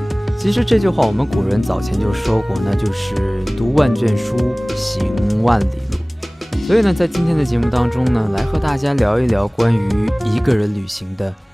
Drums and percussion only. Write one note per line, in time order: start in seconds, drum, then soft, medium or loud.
0.10 kick medium
0.10 closed hi-hat medium
0.28 kick medium
0.41 closed hi-hat medium
0.58 kick medium
0.71 kick medium
0.71 closed hi-hat medium
1.02 snare medium
1.02 closed hi-hat medium
1.33 kick loud
1.33 closed hi-hat medium
1.51 closed hi-hat soft
1.63 closed hi-hat medium
1.94 closed hi-hat medium
2.25 snare loud
2.25 closed hi-hat medium
2.56 closed hi-hat medium
2.73 kick loud
2.86 closed hi-hat medium
3.16 kick medium
3.16 closed hi-hat medium
3.47 snare medium
3.47 closed hi-hat medium
3.78 kick loud
3.78 closed hi-hat medium
3.96 closed hi-hat soft
4.08 closed hi-hat medium
4.38 kick medium
4.38 closed hi-hat medium
4.57 closed hi-hat soft
4.69 snare loud
4.69 closed hi-hat medium
5.00 kick medium
5.00 closed hi-hat medium
5.18 kick medium
5.30 closed hi-hat medium
5.48 kick medium
5.61 kick medium
5.61 closed hi-hat medium
5.92 snare medium
5.92 closed hi-hat medium
6.10 closed hi-hat medium
6.23 snare medium
6.23 closed hi-hat medium
6.41 snare medium
6.53 kick loud
6.53 closed hi-hat medium
6.53 crash medium
6.53 maracas medium
6.72 maracas soft
6.83 closed hi-hat medium
6.83 high conga soft
6.83 maracas soft
7.03 maracas soft
7.14 snare loud
7.14 closed hi-hat medium
7.14 maracas medium
7.32 maracas soft
7.45 closed hi-hat medium
7.45 low conga medium
7.45 maracas soft
7.63 kick medium
7.63 high conga soft
7.63 maracas soft
7.76 closed hi-hat medium
7.76 maracas medium
7.93 maracas soft
8.06 kick medium
8.06 closed hi-hat medium
8.06 maracas soft
8.25 high conga medium
8.25 maracas soft
8.37 snare medium
8.37 closed hi-hat medium
8.37 maracas medium
8.55 kick medium
8.55 high conga medium
8.55 maracas soft
8.67 closed hi-hat medium
8.67 low conga medium
8.67 maracas soft
8.85 closed hi-hat soft
8.85 maracas soft
8.98 kick loud
8.98 closed hi-hat medium
8.98 maracas medium
9.16 maracas soft
9.28 kick medium
9.28 closed hi-hat medium
9.28 high conga soft
9.28 maracas soft
9.47 maracas medium
9.58 snare loud
9.58 closed hi-hat medium
9.58 maracas medium
9.77 maracas soft
9.90 kick medium
9.90 closed hi-hat medium
9.90 low conga medium
9.90 maracas soft
10.07 kick loud
10.07 high conga soft
10.07 maracas soft
10.19 closed hi-hat medium
10.19 maracas medium
10.37 kick medium
10.37 maracas soft
10.49 kick medium
10.49 closed hi-hat medium
10.49 maracas soft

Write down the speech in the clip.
其实这句话我们古人早前就说过，那就是读万卷书，行万里路。所以呢，在今天的节目当中呢，来和大家聊一聊关于一个人旅行的